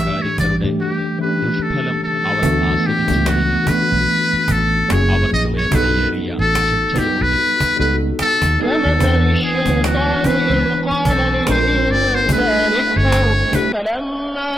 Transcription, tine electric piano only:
Already playing: E3 G3 A3 D4 G4
0.61 E3 G3 A3 D4
0.65 G4
1.19 E3 G3 A3 C#4
1.23 G4
1.28 D4
2.41 E3 A3 B3 D4
2.46 F#4
3.07 E3 A3 B3 D4
3.11 F#4
3.65 E3 A3 B3 D4
3.70 F#4
4.88 F#3 A#3 C#4 E4
4.93 G#4
5.71 G3 B3 D#4 F#4
5.75 A4
6.94 G3 B3 D#4 F#4
6.98 B4
7.76 G3 B3 D#4 F#4
7.81 A4
8.59 G3 B3 D#4 F#4
8.63 A4
8.99 E3 B3 D4 E4
9.03 B4
9.64 G#3 B3 D4 E4
9.68 C#5
10.22 E3 B3 D4 E4
10.27 B4
11.46 G#3 C4 D4 F4
11.50 A#4
12.28 G3 A3 C#4 E4
12.32 A4
12.37 D4
13.51 G3 A3 D4 E4 G4

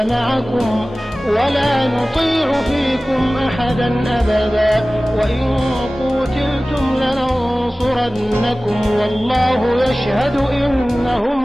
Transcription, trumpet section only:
3.73 D#4 G#4 C5 F#5
4.23 C#4 G#4 C5 F5
4.74 C#4 G#4 C5 D#5
5.24 G#3 C4 F4 C#5
5.60 G#3 F4 C5 C#5
6.11 C#4 G#4 C5 F5
6.29 D#4 A#4 C5 F#5
6.61 F#4 C5 D#5 A#5
8.34 G#4 C#5 F5 C6
8.69 G#4 C#5 F5 A#5
9.32 G5
9.38 F4 C5 C#5 G#5
9.89 F4 C5 C#5 G#5
10.24 C#4 G#4 C5 F5
10.42 B3 F#4 A4 D5
10.76 D4 A4 B4 F#5
10.95 C#4 F#4 A4 E5

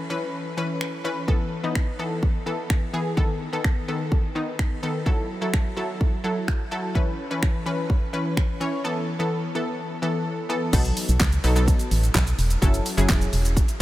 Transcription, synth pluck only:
0.10 E3 C#4 B4
0.57 E3 C#4 B4
1.04 E3 C#4 B4
1.28 E3 B3 A4
1.63 E3 B3 D#4
1.99 E3 B3 A4
2.46 E3 B3 A4
2.93 E3 B3 G#4
3.17 D#3 B3 A4
3.53 D#3 B3 A4
3.88 D#3 B3 A4
4.35 D#3 B3 D#4
4.83 D#3 B3 A4
5.06 F#3 E4 A4
5.41 F#3 E4 A4
5.77 F#3 E4 A4
6.24 F#3 E4 A4
6.71 F#3 E4 A4
6.95 E3 C#4 B4
7.30 E3 C#4 B4
7.66 E3 C#4 B4
8.13 E3 C#4 B4
8.60 E3 C#4 C#5
8.84 E3 B3 A4
9.19 E3 B3 A4
9.55 E3 B3 A4
10.02 E3 B3 A4
10.49 E3 B3 A4
10.73 F#3 B3 D#4 A4
11.44 F#3 B3 D#4 A4
11.56 F#3 B3 D#4 A4
12.62 F#3 C#4 E4 A4
12.97 F#3 C#4 E4 G#4

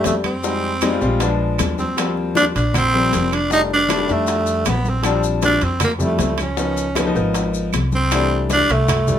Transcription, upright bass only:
0.05 F2
1.02 A#1
1.59 D#2
2.55 A#1
3.14 F1
4.09 F2
4.66 A#1
5.62 F2
6.19 C#2
7.15 G#1
7.73 C2
8.69 C2

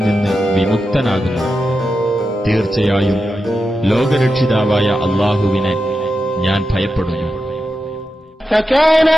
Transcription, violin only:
Already playing: G5
0.30 F5
0.67 D#5
0.87 C5
1.05 D5
1.24 B4
1.42 C5
3.89 C5

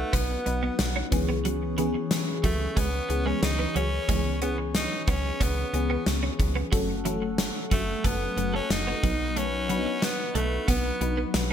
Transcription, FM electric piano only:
Already playing: F#3 B3 D#4 B4
0.46 F#3 B3 D#4 B4
1.11 E3 B3 C#4 G#4
1.77 E3 B3 C#4 G#4
3.09 E3 B3 C#4 G#4
4.08 E3 B3 C#4 G#4
4.41 E3 B3 C#4 G#4
5.73 E3 B3 C#4 G#4
6.72 F#3 A3 C#4 A4
7.05 F#3 A3 C#4 A4
8.36 F#3 A3 C#4 A4
9.03 F#3 B3 D#4 B4
9.69 F#3 B3 D4 B4
9.76 D#4
11.01 F#3 B3 D#4 B4

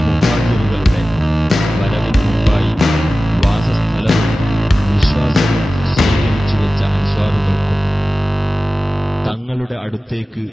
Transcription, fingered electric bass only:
Already playing: D#2
0.22 A#1
0.55 G1
0.85 A1
1.17 D#2
1.50 A1
1.81 A1
2.14 A1
2.77 D#2
3.08 A1
3.43 A1
4.05 A1
4.38 A1
4.70 G1
5.03 D2
5.35 A1
5.67 F#1
5.98 G1

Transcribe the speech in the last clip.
മുഹാജിറുകളുടെ വരവിനു മുമ്പായി വാസസ്ഥലവും വിശ്വാസവും സ്വീകരിച്ചുവെച്ച അൻസ്വാറുകൾക്കും തങ്ങളുടെ അടുത്തേക്ക്